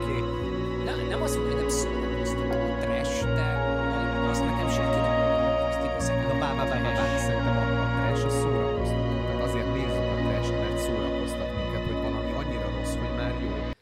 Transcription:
0.00 0.38 A#1 medium
0.00 0.38 A#2 soft
0.00 0.37 C#4 soft
0.00 0.41 D#4 soft
0.00 0.42 F4 medium
0.00 0.41 B4 soft
0.00 0.37 C#5 soft
0.00 0.38 C#5 soft
0.00 0.38 B5 soft
0.00 2.81 D#6 soft
0.00 2.11 E6 soft
0.00 2.82 A#6 soft
0.41 3.17 A#1 medium
0.41 1.07 A#1 soft
0.41 3.17 A#2 soft
0.41 3.17 C#4 soft
0.41 3.17 D#4 soft
0.41 1.13 F#4 medium
0.41 3.17 B4 soft
0.41 3.17 C#5 soft
0.41 3.17 B5 soft
1.11 1.84 G#4 medium
1.82 2.53 F#4 medium
2.51 4.56 F4 soft
2.51 3.21 C#5 medium
2.51 4.56 F5 soft
3.21 5.96 A#1 medium
3.21 3.87 A#1 medium
3.21 5.96 A#2 soft
3.21 5.96 C#4 medium
3.21 5.99 A#4 soft
3.21 3.90 A#4 medium
3.21 5.96 C#5 medium
3.21 5.96 C#5 soft
3.21 8.41 C#5 soft
3.21 5.99 F5 soft
3.21 5.96 A#5 medium
3.55 5.61 G#4 soft
3.55 5.61 G#5 medium
3.91 4.35 A#4 medium
3.91 8.41 D7 soft
4.26 6.31 D#6 soft
4.62 6.02 D#5 medium
6.00 8.75 A#1 medium
6.00 6.66 A#1 soft
6.00 8.75 A#2 soft
6.00 8.75 C#4 medium
6.00 8.75 A#4 soft
6.00 8.75 C#5 medium
6.00 8.75 C#5 soft
6.00 7.41 C#5 medium
6.00 8.75 F5 soft
6.00 8.75 A#5 soft
6.35 8.40 A#6 soft
7.39 8.11 A#4 medium
8.10 8.78 G#4 medium
8.78 11.53 A#1 medium
8.78 9.45 A#1 soft
8.78 11.54 A#2 soft
8.78 11.54 C#4 soft
8.78 10.20 F#4 medium
8.78 11.57 B4 soft
8.78 11.54 C#5 soft
8.78 11.54 D#5 soft
8.78 11.58 D#5 soft
8.78 11.54 B5 soft
8.78 13.73 D#6 soft
9.50 13.73 A6 soft
10.17 11.30 F4 soft
10.17 12.23 A#6 soft
11.57 13.73 A#1 medium
11.57 12.24 A#1 soft
11.57 13.73 A#2 soft
11.57 13.73 C#4 soft
11.57 12.29 F4 soft
11.57 13.73 B4 soft
11.57 13.73 C#5 soft
11.57 13.73 D#5 soft
11.57 13.73 B5 soft
11.57 reverse cymbal soft
12.27 13.73 D#4 soft

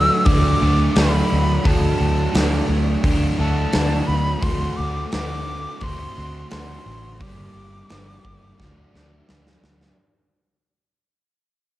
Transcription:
0.00 0.25 D3 medium
0.00 0.26 F#3 medium
0.00 0.27 A3 medium
0.00 0.27 D4 medium
0.00 0.27 E6 loud
0.25 0.52 D2 loud
0.25 0.95 D3 loud
0.25 0.63 F#3 medium
0.25 0.61 A3 loud
0.25 0.61 D4 loud
0.25 0.98 D6 loud
0.25 kick loud
0.25 open hi-hat medium
0.61 0.87 D2 loud
0.61 0.96 F#3 medium
0.61 0.97 A3 medium
0.61 0.98 D4 medium
0.96 1.21 D2 medium
0.96 1.63 D3 medium
0.96 1.65 F#3 medium
0.96 1.65 A3 medium
0.96 1.66 D4 medium
0.96 1.68 B5 loud
0.96 snare loud
0.96 open hi-hat medium
1.32 1.57 D2 medium
1.64 1.91 D2 loud
1.64 2.32 D3 loud
1.64 2.34 F#3 loud
1.64 2.35 A3 loud
1.64 2.35 D4 loud
1.64 2.70 A5 medium
1.64 kick loud
1.64 open hi-hat medium
2.00 2.26 D2 loud
2.33 2.60 D2 loud
2.33 3.03 D3 medium
2.33 3.03 F#3 medium
2.33 3.04 A3 medium
2.33 3.05 D4 medium
2.33 snare loud
2.33 open hi-hat medium
2.69 2.95 D2 loud
3.04 3.30 D2 loud
3.04 3.71 D3 medium
3.04 3.40 F#3 loud
3.04 3.39 A3 medium
3.04 3.39 D4 loud
3.04 kick loud
3.04 open hi-hat medium
3.39 3.65 D2 loud
3.39 3.72 F#3 medium
3.39 3.72 A3 medium
3.39 3.73 D4 medium
3.39 4.08 A5 loud
3.72 4.00 D2 loud
3.72 4.40 D3 medium
3.72 4.41 F#3 medium
3.72 4.41 A3 medium
3.72 4.43 D4 medium
3.72 snare loud
3.72 open hi-hat medium
4.07 4.34 D2 loud
4.07 4.45 B5 loud
4.41 4.69 D2 loud
4.41 5.11 D3 loud
4.41 5.12 A3 loud
4.41 5.13 C4 loud
4.41 5.13 F#4 loud
4.41 4.78 C6 loud
4.41 kick loud
4.41 open hi-hat medium
4.76 5.04 D2 loud
4.76 5.11 D6 loud
5.12 5.65 D2 loud
5.12 5.80 D3 medium
5.12 5.80 A3 medium
5.12 5.81 C4 medium
5.12 5.81 F#4 medium
5.12 5.85 D6 loud
5.12 snare loud
5.12 open hi-hat medium
5.81 6.07 D2 loud
5.81 6.49 D3 medium
5.81 6.16 A3 loud
5.81 6.16 C4 loud
5.81 6.15 F#4 loud
5.81 6.50 C6 loud
5.81 kick loud
5.81 open hi-hat medium
6.16 6.43 D2 loud
6.16 6.51 A3 medium
6.16 6.51 C4 medium
6.16 6.52 F#4 medium
6.50 6.78 D2 medium
6.50 7.18 D3 medium
6.50 7.19 A3 medium
6.50 7.19 C4 medium
6.50 7.20 F#4 medium
6.50 7.23 C6 loud
6.50 snare loud
6.50 open hi-hat medium
6.86 7.23 A1 medium
7.20 7.47 G1 loud
7.20 8.25 G2 loud
7.20 7.88 D3 loud
7.20 7.89 G3 loud
7.20 7.90 A#3 loud
7.20 7.90 D4 loud
7.20 9.29 D6 loud
7.20 kick loud
7.20 open hi-hat medium
7.54 7.81 G1 medium
7.89 8.17 G1 medium
7.89 8.57 D3 medium
7.89 8.58 G3 medium
7.89 8.58 A#3 medium
7.89 8.58 D4 medium
7.89 snare loud
7.89 open hi-hat medium
8.24 8.50 G1 medium
8.24 kick medium
8.58 8.85 D2 loud
8.58 9.26 D3 loud
8.58 8.94 F#3 loud
8.58 8.94 A3 loud
8.58 8.91 D4 loud
8.58 kick loud
8.58 snare medium
8.92 9.20 D2 loud
8.92 9.27 F#3 medium
8.92 9.28 A3 medium
8.92 9.29 D4 medium
8.92 snare medium
9.28 9.55 D2 medium
9.28 9.96 D3 medium
9.28 9.96 F#3 medium
9.28 9.96 A3 medium
9.28 9.97 D4 medium
9.28 snare loud
9.47 snare medium
9.63 9.89 D2 medium
9.63 snare loud
9.81 snare medium

